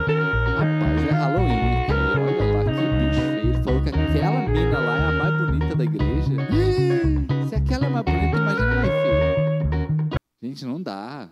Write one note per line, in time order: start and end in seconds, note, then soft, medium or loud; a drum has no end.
0.07 0.24 D#3 medium
0.07 0.20 C#4 medium
0.07 0.19 F#4 medium
0.07 0.18 A#4 medium
0.07 0.63 A#4 loud
0.20 0.31 C#4 medium
0.20 0.32 F#4 medium
0.20 0.32 A#4 medium
0.33 0.50 A#1 medium
0.33 muted clean electric guitar stroke soft
0.46 0.58 C#4 medium
0.46 0.59 F#4 medium
0.46 0.59 A#4 medium
0.59 0.87 D#3 loud
0.59 1.14 D#4 loud
0.59 muted clean electric guitar stroke soft
0.72 muted clean electric guitar stroke soft
0.85 1.02 D#2 loud
0.85 muted clean electric guitar stroke soft
0.97 1.10 C#4 medium
0.97 1.10 F#4 medium
0.97 1.11 A#4 medium
1.11 1.28 D#3 loud
1.11 1.40 F4 medium
1.11 muted clean electric guitar stroke soft
1.23 muted clean electric guitar stroke soft
1.37 1.53 A#1 loud
1.37 1.92 F#4 medium
1.37 muted clean electric guitar stroke soft
1.50 1.63 C#4 medium
1.50 1.63 F#4 medium
1.50 1.63 A#4 medium
1.62 1.79 B1 medium
1.62 muted clean electric guitar stroke soft
1.76 muted clean electric guitar stroke medium
1.88 2.05 C#2 loud
1.88 2.12 D#4 loud
1.88 2.12 F#4 loud
1.88 2.18 A#4 loud
1.88 2.13 B4 loud
2.14 2.31 C#3 loud
2.14 2.70 G#4 medium
2.14 muted clean electric guitar stroke soft
2.27 2.38 D#4 medium
2.27 2.40 F#4 medium
2.27 2.41 C#5 medium
2.40 2.68 G#1 loud
2.40 2.57 D#4 medium
2.40 2.52 F#4 medium
2.40 2.51 B4 medium
2.53 muted clean electric guitar stroke soft
2.66 2.93 C#3 medium
2.66 3.70 D#4 medium
2.66 muted clean electric guitar stroke medium
2.78 2.91 D#4 soft
2.78 2.91 F#4 soft
2.78 2.92 C#5 medium
2.91 3.19 C#2 loud
2.91 muted clean electric guitar stroke soft
3.04 muted clean electric guitar stroke soft
3.17 3.34 C#3 medium
3.17 3.35 D#4 medium
3.17 3.29 F#4 medium
3.17 3.28 B4 medium
3.30 muted clean electric guitar stroke soft
3.44 3.60 B1 loud
3.55 muted clean electric guitar stroke soft
3.67 3.86 C#2 medium
3.67 3.86 D#4 medium
3.67 3.79 F#4 medium
3.67 3.78 B4 medium
3.79 muted clean electric guitar stroke soft
3.92 4.03 D#2 loud
3.92 4.11 C#4 medium
3.92 4.06 F#4 medium
3.92 4.05 A#4 medium
3.97 4.23 D#4 loud
4.06 4.16 D#2 medium
4.06 muted clean electric guitar stroke soft
4.18 4.38 D#3 medium
4.18 4.32 C#4 medium
4.18 4.31 F#4 medium
4.18 4.49 F#4 medium
4.18 4.30 A#4 medium
4.31 4.44 C#4 medium
4.31 4.45 F#4 medium
4.31 4.45 A#4 medium
4.45 4.74 A#1 medium
4.45 4.75 G#4 loud
4.45 muted clean electric guitar stroke soft
4.56 4.70 C#4 medium
4.56 4.70 F#4 medium
4.56 4.71 A#4 medium
4.71 5.00 D#3 loud
4.71 5.50 A#4 loud
4.71 muted clean electric guitar stroke soft
4.83 muted clean electric guitar stroke medium
4.95 5.15 D#2 loud
4.95 muted clean electric guitar stroke soft
5.08 5.20 C#4 medium
5.08 5.20 F#4 medium
5.08 5.21 A#4 medium
5.21 5.50 D#3 medium
5.21 muted clean electric guitar stroke soft
5.35 muted clean electric guitar stroke soft
5.48 5.65 D#2 loud
5.48 muted clean electric guitar stroke soft
5.61 5.72 C#4 medium
5.61 5.73 F#4 medium
5.61 5.73 A#4 medium
5.73 5.91 D#3 medium
5.73 muted clean electric guitar stroke soft
5.87 muted clean electric guitar stroke medium
5.99 6.09 C#2 loud
5.99 6.24 D#4 medium
5.99 6.24 F#4 loud
5.99 6.24 B4 loud
6.12 6.21 C#2 medium
6.26 6.43 C#3 medium
6.26 muted clean electric guitar stroke soft
6.38 6.50 D#4 medium
6.38 6.51 F#4 medium
6.38 6.52 C#5 medium
6.51 6.69 G#1 medium
6.51 6.70 D#4 medium
6.51 6.65 F#4 medium
6.51 6.63 B4 medium
6.65 muted clean electric guitar stroke medium
6.77 6.95 C#3 medium
6.77 muted clean electric guitar stroke soft
6.90 7.03 D#4 soft
6.90 7.03 F#4 medium
6.90 7.04 C#5 medium
7.04 7.21 C#2 medium
7.04 muted clean electric guitar stroke medium
7.16 muted clean electric guitar stroke soft
7.29 7.46 C#3 loud
7.29 7.47 D#4 medium
7.29 7.43 F#4 medium
7.29 7.42 B4 medium
7.43 muted clean electric guitar stroke soft
7.55 7.72 C#2 loud
7.69 muted clean electric guitar stroke soft
7.81 7.98 C#3 loud
7.81 7.99 D#4 medium
7.81 7.94 F#4 medium
7.81 7.93 B4 medium
7.95 muted clean electric guitar stroke soft
8.07 8.15 D#2 medium
8.07 8.25 C#4 loud
8.07 8.34 F#4 medium
8.07 8.19 F#4 medium
8.07 8.18 A#4 loud
8.20 8.28 D#2 medium
8.20 muted clean electric guitar stroke soft
8.32 8.50 D#3 loud
8.32 8.46 C#4 medium
8.32 8.45 F#4 medium
8.32 8.60 A#4 loud
8.32 8.44 A#4 medium
8.46 8.57 C#4 medium
8.46 8.58 F#4 medium
8.46 8.58 A#4 medium
8.58 8.86 A#1 medium
8.58 8.85 B4 loud
8.58 muted clean electric guitar stroke soft
8.71 8.83 C#4 medium
8.71 8.84 F#4 medium
8.71 8.84 A#4 medium
8.83 9.13 D#3 medium
8.83 9.61 C#5 loud
8.83 muted clean electric guitar stroke soft
8.97 muted clean electric guitar stroke soft
9.09 9.28 D#2 medium
9.09 muted clean electric guitar stroke soft
9.21 9.33 C#4 medium
9.21 9.34 F#4 medium
9.21 9.35 A#4 medium
9.34 9.65 D#3 medium
9.34 muted clean electric guitar stroke soft
9.47 muted clean electric guitar stroke medium
9.60 9.80 D#2 loud
9.60 muted clean electric guitar stroke soft
9.72 9.84 C#4 medium
9.72 9.85 F#4 medium
9.72 9.86 A#4 medium
9.86 10.06 D#3 medium
9.86 muted clean electric guitar stroke soft
9.99 muted clean electric guitar stroke medium
10.11 10.17 C#2 loud
10.11 10.17 D#4 medium
10.11 10.17 F#4 loud
10.11 10.17 B4 loud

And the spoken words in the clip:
Rapaz, é Halloween aqui, olha lá, que bicho feio. Ele falou que aquela mina lá é a mais bonita da igreja. Se aquela é mais bonita, imagina a mais feia. Gente, não dá.